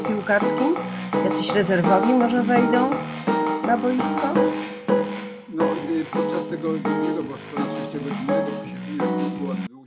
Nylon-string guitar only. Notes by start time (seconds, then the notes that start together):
0.42 D#4 G#4 B4
1.13 D#4 G#4 B4
1.85 D#4 G4 A#4
2.56 D#4 G4 A#4
3.27 D#4 G4 A#4
3.98 D#4 G4 A#4
4.36 D#4 G#4 B4
4.89 D#4 G#4 B4
5.61 D#4 G#4 B4
6.14 D#4 G#4 B4
6.85 D#4 G#4 A#4
7.57 D#4 G#4 C#5
8.28 D#4 G#4 C#5
8.99 D#4 F#4 B4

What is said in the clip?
piłkarskim? Jacyś rezerwowi może wejdą na boisko? No, y, podczas tego długiego, bo już ponad sześciogodzinnego posiedzenia klubu odbył